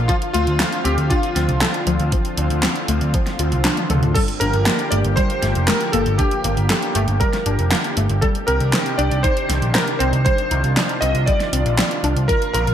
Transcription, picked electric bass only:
0.35 0.46 D2 loud
0.47 0.58 D2 medium
0.85 0.96 D2 loud
0.98 1.09 D2 medium
1.36 1.47 D2 loud
1.49 1.60 C2 medium
1.87 1.98 D2 medium
2.00 2.11 D2 medium
2.38 2.49 D2 loud
2.51 2.62 D2 medium
2.89 3.00 D2 medium
3.02 3.12 D2 medium
3.40 3.51 D2 loud
3.52 3.63 C2 medium
3.90 4.01 D2 medium
4.03 4.14 D2 medium
4.41 4.52 G1 loud
4.54 4.65 G1 medium
4.92 5.03 G1 loud
5.05 5.16 G1 medium
5.43 5.54 G1 medium
5.56 5.67 F1 medium
5.94 6.05 G1 medium
6.07 6.18 G1 medium
6.45 6.56 G1 medium
6.58 6.68 G1 medium
6.96 7.07 G1 medium
7.08 7.19 G1 medium
7.46 7.57 G1 loud
7.59 7.70 F1 medium
7.97 8.08 G1 medium
8.10 8.21 G1 medium
8.48 8.59 C2 loud
8.61 8.72 C2 medium
8.99 9.10 C2 loud
9.12 9.23 C2 medium
9.50 9.61 C2 loud
9.63 9.73 A#1 medium
10.01 10.12 C2 medium
10.14 10.24 C2 medium
10.52 10.62 C2 loud
10.64 10.75 C2 medium
11.02 11.13 C2 loud
11.15 11.26 C2 medium
11.53 11.64 C2 medium
11.66 11.77 A#1 medium
12.04 12.15 C2 medium
12.17 12.28 C2 medium
12.55 12.66 A#1 loud
12.67 12.74 A#1 medium

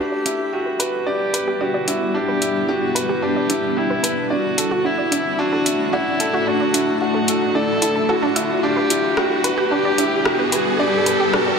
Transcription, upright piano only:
0.00 0.24 D4 medium
0.26 0.51 E4 medium
0.53 0.68 G4 medium
0.79 1.05 B4 medium
1.06 1.32 D5 medium
1.34 1.59 B4 medium
1.61 1.76 G4 medium
1.88 2.13 E4 medium
2.14 2.40 D4 medium
2.41 2.57 E4 medium
2.68 2.94 G4 medium
2.95 3.21 B4 medium
3.22 3.48 D4 medium
3.50 3.75 E4 medium
3.77 3.92 G4 medium
4.03 4.29 B4 medium
4.30 4.56 D5 medium
4.57 4.83 A4 medium
4.85 5.00 F#4 medium
5.12 5.38 E4 medium
5.39 5.65 D4 loud
5.66 5.81 E4 medium
5.93 6.19 F#4 loud
6.20 6.46 A4 medium
6.47 6.73 D4 medium
6.74 7.00 E4 medium
7.01 7.17 F#4 medium
7.28 7.54 A4 medium
7.55 7.81 D5 medium
7.82 8.08 A4 medium
8.09 8.25 F#4 medium
8.36 8.62 E4 medium
8.63 8.89 D4 medium
8.90 9.06 E4 medium
9.17 9.43 G4 medium
9.44 9.70 B4 loud
9.71 9.97 D4 medium
9.98 10.24 E4 medium
10.26 10.41 G4 medium
10.52 10.78 B4 medium
10.79 11.05 D5 medium
11.06 11.32 B4 medium
11.34 11.49 G4 medium

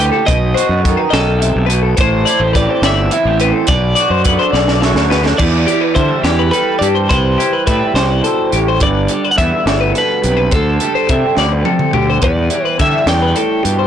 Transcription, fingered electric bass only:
0.29 0.54 B1 medium
0.69 0.95 F#2 medium
1.13 1.51 B1 medium
1.56 1.94 B1 medium
1.99 2.24 A1 medium
2.40 2.66 A1 medium
2.82 3.08 G1 loud
3.25 3.51 A1 medium
3.68 3.94 B1 medium
4.10 4.37 F#2 medium
4.53 4.92 B1 medium
4.94 5.34 D2 medium
5.39 5.65 E2 medium
5.96 6.09 D3 medium
6.24 6.50 E2 medium
6.81 7.07 G2 medium
7.11 7.36 C2 medium
7.67 7.80 A2 medium
7.94 8.21 C2 medium
8.53 8.79 A1 medium
8.81 9.07 G1 medium
9.38 9.51 E2 medium
9.66 9.92 G1 medium
10.24 10.50 B1 medium
10.52 10.78 D2 medium
11.10 11.22 C3 medium
11.37 11.63 D2 medium
11.94 12.20 D2 medium
12.22 12.48 E2 medium
12.80 12.93 D3 medium
13.06 13.33 E2 medium
13.65 13.86 G2 medium

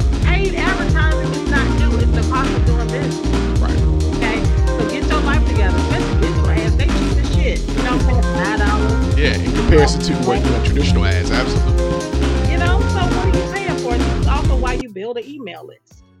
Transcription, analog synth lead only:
0.23 0.27 D#3 medium
0.67 0.75 A#3 medium
0.79 0.86 G3 medium
0.89 1.33 D#3 medium
1.34 1.38 D4 loud
1.56 1.99 A#3 loud
2.13 2.19 D#3 medium
2.45 2.53 G3 medium
2.57 2.66 D#3 medium
2.67 2.88 D#3 medium
2.89 3.01 D#3 medium
3.02 3.08 D#3 medium
3.34 3.42 G3 medium
3.78 3.83 D#3 medium
4.23 4.31 A#3 medium
4.35 4.41 G3 medium
4.45 4.88 D#3 medium
4.89 4.94 D4 loud
5.11 5.55 A#3 loud
5.69 5.75 D#3 medium
6.00 6.08 G3 medium
6.13 6.22 D#3 medium
6.23 6.44 D#3 medium
6.45 6.56 D#3 medium
6.57 6.63 D#3 medium
6.89 6.97 G3 medium
7.34 7.38 F3 medium
7.78 7.86 C4 medium
7.91 7.97 G#3 medium
8.00 8.44 F3 medium
8.45 8.50 D#4 loud
8.67 9.11 C4 loud
9.24 9.30 F3 medium
9.56 9.64 A#3 medium
9.68 9.77 F3 medium
9.78 9.99 F3 medium
10.00 10.12 F3 medium
10.13 10.19 F3 medium
10.45 10.53 A#3 medium
10.89 10.94 F3 medium
11.34 11.42 C4 medium
11.46 11.52 G#3 medium
11.56 11.99 F3 medium
12.01 12.05 D#4 loud
12.22 12.66 C4 loud
12.80 12.86 F3 medium
13.11 13.19 A#3 medium
13.24 13.33 F3 medium
13.34 13.55 F3 medium
13.56 13.67 F3 medium
13.68 13.75 F3 medium
14.00 14.08 A#3 medium
14.45 14.50 D#3 medium

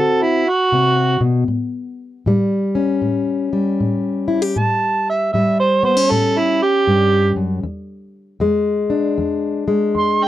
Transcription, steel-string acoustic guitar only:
0.00 0.66 D3 medium
0.00 0.44 C4 medium
0.00 1.45 F#4 medium
0.72 1.20 C3 medium
1.21 1.48 B2 medium
1.48 2.20 A2 medium
2.26 2.98 A2 medium
2.26 3.52 G3 medium
2.75 4.54 C#4 medium
3.02 3.74 A2 medium
3.53 5.34 G3 medium
3.80 4.52 A2 medium
4.28 4.42 E4 medium
4.42 4.57 G4 soft
4.56 5.28 A2 medium
5.34 6.05 A2 medium
5.34 6.61 G3 medium
5.83 5.97 B3 soft
5.97 7.65 C#4 soft
6.11 6.83 A2 medium
6.87 7.36 G2 medium
7.36 7.63 F#2 medium
7.63 8.36 E2 medium
8.40 9.12 E2 medium
8.40 9.66 G#3 medium
8.90 10.27 D4 medium
9.18 9.90 E2 medium
9.68 10.27 G#3 medium
9.95 10.27 E2 medium

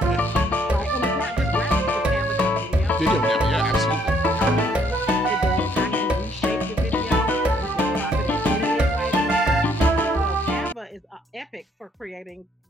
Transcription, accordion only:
0.01 0.18 F4 medium
0.86 1.01 D5 medium
1.02 1.19 D5 medium
1.19 1.36 F5 medium
1.37 1.54 F5 medium
1.54 1.71 D5 medium
1.71 2.04 C5 medium
2.04 2.37 C#5 loud
3.06 3.23 A4 loud
3.23 3.39 C#5 medium
3.40 3.56 A4 medium
3.56 3.73 G4 medium
3.73 3.90 C#5 medium
3.90 4.07 G5 medium
4.07 4.24 C#5 loud
4.24 4.41 A4 medium
4.41 4.58 G5 medium
4.58 4.75 A5 medium
4.75 4.91 F5 medium
4.91 5.08 B4 medium
5.08 5.25 A5 loud
5.24 5.56 F#5 medium
5.24 5.58 B5 medium
7.11 7.28 A4 loud
7.28 7.44 B4 medium
7.45 7.61 A4 medium
7.62 7.78 G4 medium
7.79 7.95 C5 medium
7.96 8.12 G5 medium
8.13 8.29 C5 loud
8.29 8.46 A4 medium
8.46 8.62 G5 medium
8.62 8.79 A5 medium
8.78 8.95 F5 medium
8.97 9.13 C5 medium
9.13 9.27 A5 loud
9.28 9.60 F5 medium
9.28 9.62 A5 loud
9.80 10.15 E4 loud
10.14 10.49 G4 medium
10.47 10.72 F4 medium

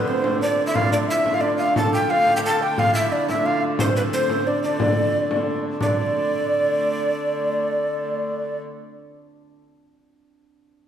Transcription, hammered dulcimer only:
0.00 0.44 A3 medium
0.00 0.14 B3 medium
0.00 0.41 D4 medium
0.00 0.73 F4 medium
0.08 0.23 C4 medium
0.24 3.79 C4 medium
0.41 0.92 D4 medium
0.67 0.80 E4 medium
0.74 1.15 F4 medium
0.92 1.42 D4 medium
1.09 1.42 E4 medium
1.36 1.60 F4 medium
1.42 3.11 D4 medium
1.61 2.10 F4 medium
1.77 2.43 A4 loud
1.93 2.62 G4 medium
2.10 2.78 F4 medium
2.44 5.36 A4 loud
2.62 5.76 G4 medium
2.78 3.01 F4 loud
2.95 3.28 E4 medium
3.11 4.47 D4 medium
3.28 3.51 E4 medium
3.45 6.82 F4 medium
3.79 4.13 C4 medium
4.13 8.13 C4 medium
4.48 4.64 D4 medium
4.64 5.80 D4 medium
5.80 9.54 D4 medium

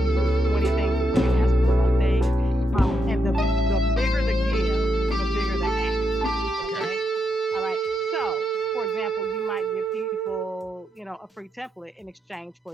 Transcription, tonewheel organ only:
0.00 2.74 B3 medium
0.00 2.73 C#4 medium
0.00 2.73 E4 medium
0.00 2.73 G4 medium
2.78 6.48 A3 medium
2.78 6.47 C#4 medium
2.78 6.47 E4 medium
2.78 6.48 G4 medium

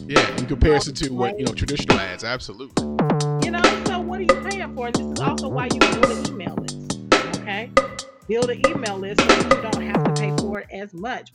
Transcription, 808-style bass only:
0.00 0.29 D#1 loud
0.27 0.37 A#1 loud
0.38 1.01 D#1 loud
1.47 1.70 D#1 loud
1.68 1.79 D1 loud
1.79 1.90 D#1 loud
2.77 2.98 D2 loud
2.99 3.09 D3 loud
3.10 3.41 D3 loud
3.42 3.84 D2 loud
3.86 4.90 D2 loud
4.94 5.18 D2 loud
5.16 5.27 D3 loud
5.27 5.50 D2 loud
5.49 5.61 D3 loud
5.60 5.70 D2 loud
5.71 5.91 D2 loud
5.92 6.03 D2 loud
6.03 6.24 D2 loud
6.25 6.46 D#1 loud
6.47 6.57 D#1 loud
6.57 6.89 G1 loud
6.90 7.24 D#1 loud
7.23 7.33 A#1 loud
7.34 7.96 D#1 loud
8.42 8.66 D#1 loud
8.64 8.74 D1 loud
8.75 9.09 D#1 loud
9.08 9.18 A#1 loud
9.19 9.39 D#2 loud
9.40 9.51 D#2 loud
9.51 9.72 D#1 loud
9.73 9.94 D2 loud
9.95 10.05 D3 loud
10.05 10.37 D3 loud
10.38 10.55 D2 loud

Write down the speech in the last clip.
Yeah, in comparison you know, to what, you know, traditional ads, absolutely. You know, so what are you paying for? And this is also why you build an email list. Okay. Build an email list so that you don't have to pay for it as much.